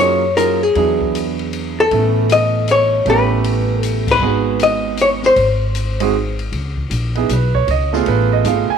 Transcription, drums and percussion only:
0.37 hi-hat pedal medium
0.37 ride medium
0.75 kick soft
0.75 ride medium
1.01 kick soft
1.15 hi-hat pedal medium
1.15 ride medium
1.39 ride soft
1.53 ride medium
1.91 kick soft
1.91 ride medium
2.29 hi-hat pedal medium
2.29 ride medium
2.68 hi-hat pedal medium
2.68 ride medium
3.06 kick soft
3.06 ride medium
3.44 ride medium
3.83 hi-hat pedal medium
3.83 ride medium
4.07 kick medium
4.07 crash medium
4.59 hi-hat pedal medium
4.59 ride medium
4.97 hi-hat pedal medium
4.97 ride medium
5.23 snare soft
5.36 kick soft
5.36 ride medium
5.75 hi-hat pedal medium
5.75 ride medium
6.00 ride medium
6.39 ride soft
6.52 kick soft
6.52 ride medium
6.77 kick soft
6.91 kick soft
6.91 hi-hat pedal medium
6.91 ride medium
7.15 ride soft
7.29 kick soft
7.29 hi-hat pedal medium
7.29 ride medium
7.54 kick soft
7.68 kick soft
7.68 ride medium
7.93 snare soft
8.06 kick soft
8.06 ride medium
8.45 kick soft
8.45 hi-hat pedal soft
8.45 ride medium

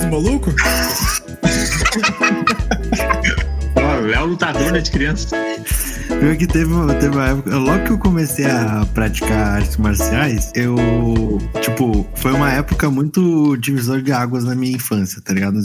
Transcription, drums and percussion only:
0.26 kick loud
0.26 cross-stick loud
0.26 closed hi-hat loud
0.50 closed hi-hat medium
0.66 closed hi-hat medium
0.90 cross-stick medium
1.04 kick loud
1.04 closed hi-hat loud
1.28 closed hi-hat medium
1.43 closed hi-hat medium
1.82 kick loud
1.82 cross-stick loud
1.82 closed hi-hat medium
2.06 closed hi-hat medium
2.21 closed hi-hat medium
2.59 kick loud
2.59 closed hi-hat loud
2.83 closed hi-hat medium
2.98 closed hi-hat loud
3.22 closed hi-hat soft
3.37 kick loud
3.37 cross-stick loud
3.37 closed hi-hat loud
3.61 closed hi-hat medium
3.77 closed hi-hat medium
4.15 kick loud
4.15 closed hi-hat loud
4.39 closed hi-hat soft
4.54 closed hi-hat medium
4.79 closed hi-hat soft
4.93 kick loud
4.93 cross-stick loud
4.93 closed hi-hat loud
5.17 closed hi-hat medium
5.32 open hi-hat medium
5.71 kick loud
5.71 closed hi-hat loud
5.95 closed hi-hat medium
6.10 closed hi-hat medium
6.34 closed hi-hat soft
6.49 kick loud
6.49 cross-stick loud
6.49 closed hi-hat loud
6.73 closed hi-hat medium
6.89 closed hi-hat medium
7.12 cross-stick medium
7.26 kick loud
7.26 closed hi-hat loud
7.51 closed hi-hat soft
7.65 closed hi-hat medium
7.90 closed hi-hat soft
8.05 kick loud
8.05 cross-stick loud
8.05 closed hi-hat medium
8.29 closed hi-hat medium
8.44 closed hi-hat medium
8.67 closed hi-hat soft
8.83 kick loud
8.83 closed hi-hat loud
9.07 closed hi-hat medium
9.21 cross-stick medium
9.21 closed hi-hat loud
9.45 closed hi-hat soft
9.61 kick loud
9.61 cross-stick loud
9.61 closed hi-hat loud
9.84 closed hi-hat medium
10.00 closed hi-hat medium
10.23 cross-stick medium
10.23 closed hi-hat soft
10.38 kick loud
10.38 closed hi-hat medium
10.62 closed hi-hat medium
10.77 closed hi-hat loud
11.16 kick loud
11.16 cross-stick loud
11.16 closed hi-hat loud
11.40 closed hi-hat medium
11.55 closed hi-hat medium
11.78 closed hi-hat soft
11.94 kick loud
11.94 closed hi-hat loud
12.18 closed hi-hat medium
12.32 closed hi-hat medium
12.72 kick loud
12.72 cross-stick loud
12.72 closed hi-hat loud

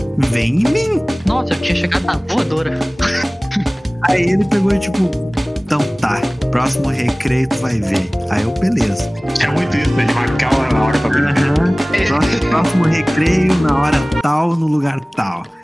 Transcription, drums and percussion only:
0.23 kick medium
0.23 snare loud
0.23 closed hi-hat medium
0.42 kick medium
0.42 closed hi-hat medium
0.65 snare loud
0.65 closed hi-hat medium
0.84 closed hi-hat medium
1.08 snare loud
1.08 closed hi-hat medium
1.27 kick loud
1.27 closed hi-hat medium
1.52 snare loud
1.52 closed hi-hat medium
1.70 kick medium
1.70 closed hi-hat medium
1.95 kick medium
1.95 snare loud
1.95 closed hi-hat medium
2.14 kick medium
2.14 closed hi-hat medium
2.37 snare loud
2.37 closed hi-hat medium
2.57 closed hi-hat medium
2.81 snare loud
2.81 closed hi-hat medium
2.99 kick loud
2.99 closed hi-hat medium
3.23 snare medium
3.23 closed hi-hat medium
3.42 kick medium
3.42 closed hi-hat medium
3.66 kick medium
3.66 snare loud
3.66 closed hi-hat medium
3.85 kick medium
3.85 closed hi-hat medium
4.08 snare loud
4.08 closed hi-hat medium
4.27 closed hi-hat medium
4.52 snare loud
4.52 closed hi-hat medium
4.70 kick loud
4.70 closed hi-hat medium
4.94 snare loud
4.94 closed hi-hat medium
5.13 kick medium
5.13 closed hi-hat medium
5.37 kick medium
5.37 snare loud
5.37 closed hi-hat medium
5.56 kick medium
5.56 closed hi-hat medium
5.79 snare loud
5.79 closed hi-hat medium
5.98 closed hi-hat medium
6.23 snare loud
6.23 closed hi-hat medium
6.41 kick loud
6.41 closed hi-hat medium
6.66 snare loud
6.66 closed hi-hat medium
6.84 kick medium
6.84 closed hi-hat medium
7.08 kick medium
7.08 snare loud
7.08 closed hi-hat medium
7.27 kick medium
7.27 closed hi-hat medium
7.50 snare loud
7.50 closed hi-hat medium
7.70 closed hi-hat medium
7.94 snare loud
7.94 closed hi-hat medium
8.13 kick loud
8.13 closed hi-hat medium
8.37 snare loud
8.37 closed hi-hat medium
8.56 kick medium
8.56 closed hi-hat medium
8.81 kick medium
8.81 snare loud
8.81 closed hi-hat medium
8.99 kick medium
8.99 snare soft
9.28 snare medium
9.42 mid tom medium
9.56 snare medium
9.70 floor tom medium
9.84 kick loud
9.84 crash medium
10.09 snare loud
10.09 clap loud
10.09 ride medium
10.27 kick medium
10.27 ride medium
10.51 kick loud
10.51 snare loud
10.51 clap medium
10.51 ride medium
10.71 kick loud
10.71 ride medium
10.94 snare loud
10.94 clap medium
10.94 ride medium
11.13 ride medium
11.37 snare loud
11.37 clap loud
11.37 ride medium
11.56 kick loud
11.56 ride medium
11.79 snare loud
11.79 clap loud
11.79 ride medium
11.98 kick medium
11.98 ride medium
12.22 kick loud
12.22 snare loud
12.22 clap medium
12.22 ride medium
12.42 kick loud
12.42 ride medium
12.64 snare loud
12.64 clap medium
12.64 ride medium
12.84 ride medium
13.07 snare loud
13.07 clap loud
13.07 ride medium
13.26 kick loud
13.26 ride medium
13.50 snare loud
13.50 clap loud
13.50 ride medium
13.69 kick medium
13.69 ride medium
13.93 kick loud
13.93 snare loud
13.93 clap medium
13.93 ride medium
14.12 kick loud
14.12 ride medium

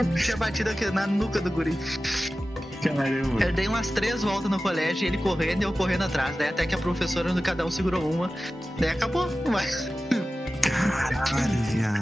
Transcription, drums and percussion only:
0.03 open hi-hat soft
0.03 shaker soft
0.20 kick loud
0.20 frame drum medium
0.20 shaker soft
0.36 open hi-hat soft
0.36 shaker medium
0.53 open hi-hat soft
0.53 frame drum loud
0.53 claves medium
0.53 shaker soft
0.70 open hi-hat medium
0.70 shaker soft
0.87 frame drum medium
0.87 shaker soft
1.04 shaker medium
1.22 open hi-hat soft
1.22 shaker soft
1.37 cross-stick medium
1.37 open hi-hat medium
1.37 claves medium
1.37 shaker soft
1.56 shaker soft
1.71 open hi-hat soft
1.71 shaker medium
1.89 open hi-hat soft
1.89 shaker soft
2.05 kick medium
2.05 open hi-hat medium
2.05 shaker soft
2.23 claves medium
2.23 shaker soft
2.38 kick loud
2.38 shaker medium
2.56 cross-stick medium
2.56 open hi-hat soft
2.56 frame drum loud
2.56 shaker soft
2.72 open hi-hat medium
2.72 shaker soft
2.90 shaker soft
3.06 open hi-hat soft
3.06 claves medium
3.06 shaker medium
3.24 open hi-hat medium
3.24 shaker soft
3.39 kick loud
3.39 open hi-hat soft
3.39 shaker soft
3.58 shaker soft
3.73 claves medium
3.73 shaker medium
3.91 open hi-hat soft
3.91 shaker soft
4.07 cross-stick medium
4.07 open hi-hat soft
4.07 shaker soft
4.25 shaker soft
4.41 open hi-hat soft
4.41 shaker medium
4.59 open hi-hat soft
4.59 claves medium
4.59 shaker soft
4.75 open hi-hat medium
4.75 shaker soft
4.93 shaker soft
5.08 shaker medium
5.26 cross-stick medium
5.26 open hi-hat soft
5.26 shaker soft
5.42 open hi-hat medium
5.42 claves medium
5.42 shaker soft
5.59 kick loud
5.59 frame drum medium
5.59 shaker soft
5.75 open hi-hat soft
5.75 shaker medium
5.93 open hi-hat soft
5.93 frame drum loud
5.93 shaker soft
6.09 open hi-hat medium
6.09 shaker soft
6.27 frame drum medium
6.27 claves medium
6.27 shaker soft
6.43 shaker medium
6.61 open hi-hat soft
6.61 shaker soft
6.77 cross-stick medium
6.77 open hi-hat medium
6.77 shaker soft
6.95 shaker soft
7.10 open hi-hat soft
7.10 claves medium
7.10 shaker medium
7.28 open hi-hat soft
7.28 shaker soft
7.44 kick medium
7.44 open hi-hat medium
7.44 shaker soft
7.62 shaker soft
7.78 kick loud
7.78 shaker medium
7.96 cross-stick medium
7.96 open hi-hat soft
7.96 frame drum loud
7.96 claves medium
7.96 shaker soft
8.11 open hi-hat medium
8.11 shaker soft
8.29 shaker soft
8.45 open hi-hat soft
8.45 shaker medium
8.63 open hi-hat medium
8.63 shaker soft
8.79 kick loud
8.79 open hi-hat medium
8.79 claves medium
8.79 shaker soft
8.97 shaker soft
9.12 shaker medium
9.30 open hi-hat soft
9.30 shaker soft
9.46 cross-stick medium
9.46 open hi-hat medium
9.46 shaker soft
9.64 claves medium
9.64 shaker soft
9.80 open hi-hat soft
9.80 shaker medium
9.98 open hi-hat soft
9.98 shaker soft
10.13 open hi-hat medium
10.13 shaker soft
10.32 shaker soft
10.47 claves medium
10.47 shaker medium
10.65 cross-stick medium
10.65 open hi-hat soft
10.65 shaker soft
10.81 open hi-hat medium
10.81 shaker soft
10.99 kick medium
10.99 frame drum medium
10.99 shaker soft
11.15 open hi-hat soft
11.15 shaker medium
11.32 open hi-hat medium
11.32 frame drum medium
11.32 claves medium
11.32 shaker soft
11.49 open hi-hat medium
11.49 shaker soft
11.67 frame drum loud
11.67 shaker soft

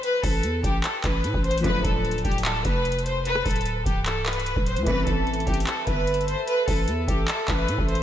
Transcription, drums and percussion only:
0.03 closed hi-hat medium
0.23 kick loud
0.23 open hi-hat medium
0.43 closed hi-hat medium
0.64 kick loud
0.64 closed hi-hat medium
0.84 clap loud
0.84 closed hi-hat medium
1.04 kick loud
1.04 clap loud
1.04 closed hi-hat medium
1.24 closed hi-hat medium
1.34 kick loud
1.44 closed hi-hat soft
1.51 closed hi-hat medium
1.58 closed hi-hat medium
1.64 kick loud
1.64 closed hi-hat medium
1.85 kick loud
1.85 closed hi-hat medium
2.05 closed hi-hat soft
2.11 closed hi-hat medium
2.18 closed hi-hat medium
2.25 kick loud
2.25 closed hi-hat medium
2.31 closed hi-hat medium
2.38 closed hi-hat medium
2.45 clap loud
2.45 closed hi-hat medium
2.65 kick loud
2.65 closed hi-hat medium
2.85 closed hi-hat medium
2.92 closed hi-hat medium
2.99 closed hi-hat medium
3.06 closed hi-hat medium
3.25 closed hi-hat medium
3.35 cross-stick loud
3.46 kick loud
3.46 closed hi-hat medium
3.46 open hi-hat medium
3.51 closed hi-hat medium
3.56 closed hi-hat medium
3.61 closed hi-hat medium
3.66 closed hi-hat medium
3.86 kick loud
3.86 closed hi-hat medium
4.06 clap loud
4.06 closed hi-hat medium
4.26 clap loud
4.26 closed hi-hat medium
4.33 closed hi-hat medium
4.40 closed hi-hat medium
4.46 closed hi-hat medium
4.56 kick loud
4.66 closed hi-hat medium
4.76 closed hi-hat medium
4.86 kick loud
4.86 closed hi-hat medium
5.07 kick loud
5.07 closed hi-hat medium
5.27 closed hi-hat soft
5.34 closed hi-hat medium
5.40 closed hi-hat medium
5.47 kick loud
5.47 closed hi-hat medium
5.54 closed hi-hat medium
5.60 closed hi-hat medium
5.67 clap loud
5.67 closed hi-hat medium
5.87 kick loud
5.87 closed hi-hat medium
6.07 closed hi-hat medium
6.14 closed hi-hat medium
6.21 closed hi-hat medium
6.28 closed hi-hat medium
6.48 closed hi-hat medium
6.68 kick loud
6.68 open hi-hat medium
6.88 closed hi-hat medium
7.08 kick loud
7.08 closed hi-hat loud
7.28 clap loud
7.28 closed hi-hat medium
7.48 kick medium
7.48 clap loud
7.48 closed hi-hat medium
7.68 closed hi-hat medium
7.78 kick loud
7.88 closed hi-hat soft
7.95 closed hi-hat medium

